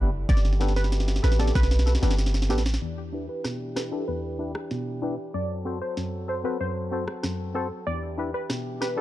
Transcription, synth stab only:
Already playing: E4 G4
0.00 B4
0.60 B3 D4 G4 A4 B4
1.23 A4 B4
1.39 B3 D4 G4 A4 D5
1.86 A4 B4
2.02 B3 D4 G4 A4 B4
2.49 B3 D4 G4 A4 B4
2.82 E2
3.12 D4 E4 G4 B4
3.45 B2
3.76 G4 A4
3.91 D4 E4 G4 B4
4.08 E2
4.39 D4 E4 G4 B4
4.71 B2
5.02 D4 E4 G4 B4
5.34 F#2
5.65 C4 F#4 A4 C5
5.97 F#2
6.28 A4 C5
6.44 C4 F#4 A4 C5
6.60 F#2
6.91 C4 F#4 A4 C5
7.24 F#2
7.54 C4 F#4 A4 C5
7.87 E2
8.18 D4 E4 G4 B4
8.50 B2
8.81 G4 B4
8.96 D4 E4

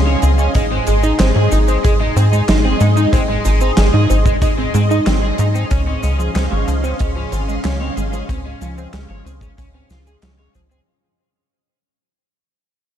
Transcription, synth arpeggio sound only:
0.07 C#4
0.23 C4
0.39 C#4
0.55 D#4
0.71 C4
0.87 G#3
1.03 D#4
1.20 C4
1.36 G#3
1.52 D#4
1.68 C4
1.84 G#4
2.00 D#4
2.16 C4
2.32 G#3
2.48 D#4
2.65 C4
2.81 G#3
2.97 D#4
3.13 C4
3.29 G#3
3.45 D#4
3.61 C4
3.78 G#4
3.94 D#4
4.10 C4
4.26 G#3
4.42 D#4
4.58 C4
4.74 G#3
4.91 D#4
5.07 C4
5.23 G#3
5.39 D#4
5.55 C4
5.71 C#4
5.87 C4
6.03 G#3
6.19 F3
6.35 C4
6.51 G#3
6.67 F3
6.84 C4
7.00 G#3
7.16 F3
7.32 C4
7.49 G#3
7.65 C#4
7.81 C4
7.97 G#3
8.13 F3
8.29 C4
8.46 G#3
8.62 F3
8.78 C4
8.94 G#3
9.10 F3
9.26 C4
9.42 G#3
9.58 C#4
9.74 C4
9.91 F3
10.07 G#4
10.23 F3
10.39 G#3
10.55 F3
10.71 C4

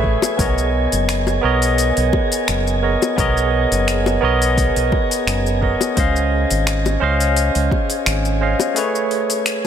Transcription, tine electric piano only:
Already playing: A3 G#4 B4 C#5 E5
0.37 B3 A#4 C#5 D#5
1.41 B3 A#4 C#5 D#5
2.82 B3 A#4 C#5 D#5
3.16 B3 A#4 C#5
3.20 D#5
4.21 B3 A#4 C#5 D#5
5.61 B3 A#4 C#5 D#5
5.96 C#4 C5 D#5
6.00 F5
7.00 C#4 C5 D#5 F5
8.41 C#4 C5 D#5 F5
8.74 A3 G#4 B4
8.78 C#5

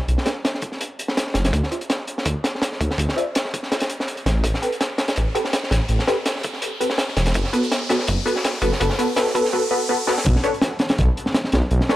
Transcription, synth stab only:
0.26 D4 A4 B4 C#5
1.71 F4 C5 D5 E5
3.17 F4 C5 D5 E5
4.62 C4 G4 A4 B4
5.35 C4 G4 A4 B4
6.08 C4 G4 A4 B4
6.80 C4 G4 A4 B4
7.53 B3 F#4 A4 B4
7.89 B3 F#4 A4 B4
8.26 B3 F#4 A4 B4
8.62 B3 F#4 A4 B4
8.80 B3 F#4 A4 B4
8.99 B3 F#4 A4 B4
9.16 B3 F#4 A4 B4
9.35 B3 F#4 A4 B4
9.53 B3 F#4 A4 B4
9.71 B3 F#4 A4 B4
9.89 B3 F#4 A4 B4
10.07 B3 F#4 A4 B4
10.43 D4 A4 B4 C#5
11.90 D4 A4 B4 C#5

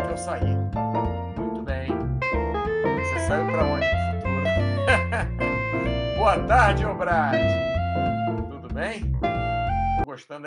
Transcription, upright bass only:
0.10 F2
0.41 G2
0.73 A2
1.04 F2
1.36 D2
1.68 E2
2.00 C2
2.21 muted upright bass stroke
2.32 D2
2.65 E2
2.96 F2
3.27 A2
3.60 E2
3.92 F2
4.24 F#2
4.56 G2
4.88 F2
5.20 A#1
5.52 A1
5.84 A#1
6.16 C#2
6.27 A#1
6.37 A1
6.48 C2
6.80 F2
7.00 muted upright bass stroke
7.11 A2
7.42 G2
7.52 F2
7.64 D2
7.74 F2
8.06 A2
8.38 E2
8.69 D2
9.02 C2
9.13 A#1
9.24 A1
9.34 A#1
9.67 F1
9.99 A1

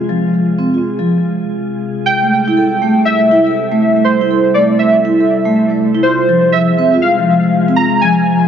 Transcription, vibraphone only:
0.09 F3
0.34 F3
0.59 C4
0.74 F4
0.99 F3
2.23 A3
2.48 E4
2.57 A4
2.82 A3
3.31 E4
3.47 A4
3.72 A3
3.96 A3
4.21 E4
4.31 A4
4.55 A3
4.80 A3
5.05 E4
5.20 A4
5.45 A3
5.70 A3
5.95 E4
6.04 F4
6.29 F3
6.54 F3
6.79 C4
6.94 F4
7.19 F3
7.43 F3
7.68 C4
7.78 F4
8.03 F3
8.27 F3

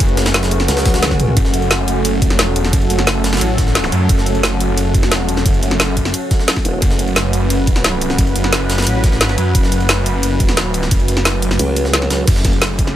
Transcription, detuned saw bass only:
0.00 F#1
0.17 F#1
1.37 F#1
2.32 F1
2.59 E1
2.73 F#1
2.90 F#1
3.41 A1
3.92 F#2
4.09 F#1
5.04 F1
5.31 E1
5.46 F#1
5.63 F#1
6.82 F#1
8.18 F#1
8.35 F#1
8.87 A1
9.38 F#2
9.55 F#1
10.74 D1
10.91 F#1
11.08 F#1
12.28 F#1

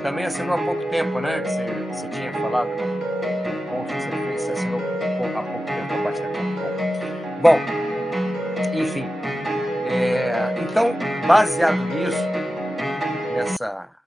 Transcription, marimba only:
0.12 F#5
0.57 G#4
0.79 B4
1.23 C#5
1.45 D#5
1.90 F#5
2.35 G#4
2.57 B4
3.01 C#5
3.23 D#5
3.67 F#5
4.12 G#4
4.35 B4
4.79 C#5
5.01 D#5
5.45 F#5
5.90 G#4
6.12 B4
6.57 C#5
6.79 D#5
7.23 F#5
7.68 G#4
7.90 B4
8.34 C#5
8.57 D#5
9.01 F#5
9.46 G#4
9.68 B4
10.12 C#5
10.35 D#5
10.79 F#5
11.23 G#4
11.46 B4
11.90 C#5
12.12 D#5
12.57 F#5
13.02 G#4
13.24 B4

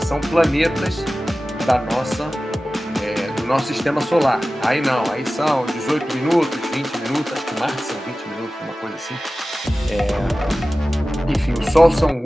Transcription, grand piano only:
Already playing: A4
0.23 F4
0.65 A4
0.97 G4
1.28 D5
1.60 D5
1.91 C5
2.33 A4
2.65 A4
2.96 A4
3.28 A4
3.59 F4
4.01 A4
4.33 G4
4.64 A4
4.96 A4
5.26 F4
5.68 A4
6.01 G4
6.31 A4
6.63 A4
6.94 F4
7.36 A4
7.68 G4

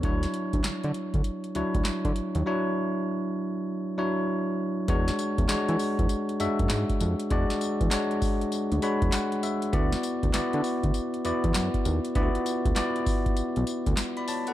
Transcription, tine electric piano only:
0.04 F#3 D4 E4 C#5
1.55 F#3 D4 E4 C#5
2.46 F#3 D4 E4 C#5
3.98 F#3 D4 E4 C#5
4.88 G#3 D4 F#4 C#5
5.49 G#3 D4 F#4 C#5
6.40 G#3 D4 F#4 E5
7.31 G#3 D4 F#4 D5
7.91 G#3 D4 F#4 C#5
8.82 G#3 D4 F#4 C#5 B5
9.13 F#5
9.43 E5
9.73 B3 E4 F#4 D5
10.34 B3 E4 F#4 D5
11.25 B3 E4 F#4 D5
12.15 B3 E4 F4 D5
12.23 F#4
12.76 B3 E4 F#4 D5
14.17 D5 B5
14.28 C#5 A5
14.48 A4 F#5

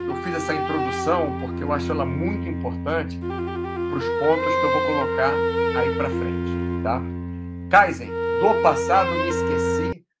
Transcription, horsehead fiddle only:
Already playing: F4
0.10 G4
1.39 G4
1.47 F4
3.22 F4
3.30 G4
3.38 F4
3.47 G4
3.55 F4
3.64 G4
3.76 F4
4.00 A#4
4.23 C5
5.00 A#4
6.13 F4
8.08 A#4
8.94 C5
9.30 A#4

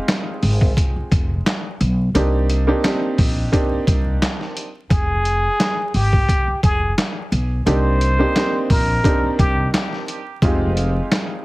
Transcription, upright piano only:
Already playing: G#3 C4 D#4 F4 G4
2.15 A#3 C4 D4 D#4 G4
2.67 A#3 C4 D4 D#4 G4
2.84 A#3 C4 D4 D#4 G4
3.52 A#3 C4 D4 D#4 G4
7.66 A#3 C4 D4 D#4 G4
8.19 A#3 C4 D4 D#4 G4
8.35 A#3 C4 D4 D#4 G4
9.04 A#3 C4 D4 D#4 G4
10.43 G#3 C4 D#4 F4 G4

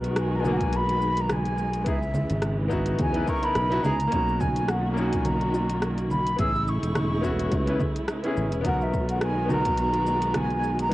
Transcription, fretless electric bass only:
Already playing: B1
1.87 C#2
2.30 G#1
3.00 E2
3.56 B1
3.85 C#2
4.13 B1
6.40 A1
6.83 E1
7.53 C#2
8.37 A1
8.53 E1
8.66 B1

